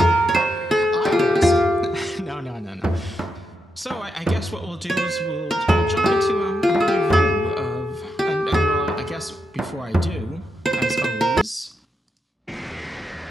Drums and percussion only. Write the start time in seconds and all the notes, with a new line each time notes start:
0.00 darbuka dum
0.36 darbuka tek, frame drum
0.54 darbuka ka
1.06 darbuka tek, frame drum
1.42 darbuka dum, frame drum
1.95 darbuka ka
2.12 darbuka ka
2.31 darbuka ka
2.84 darbuka dum, frame drum
3.19 darbuka tek, frame drum
3.37 darbuka ka
3.90 darbuka tek, frame drum
4.26 darbuka dum, frame drum
5.16 darbuka ka
5.68 frame drum, darbuka dum
6.04 darbuka tek, frame drum
6.23 darbuka ka
6.75 darbuka tek, frame drum
7.10 frame drum, darbuka dum
8.00 darbuka ka
8.52 frame drum, darbuka dum
8.88 darbuka tek, frame drum
9.06 darbuka ka
9.59 darbuka tek, frame drum
9.94 frame drum, darbuka dum
10.84 darbuka ka
11.37 frame drum, darbuka dum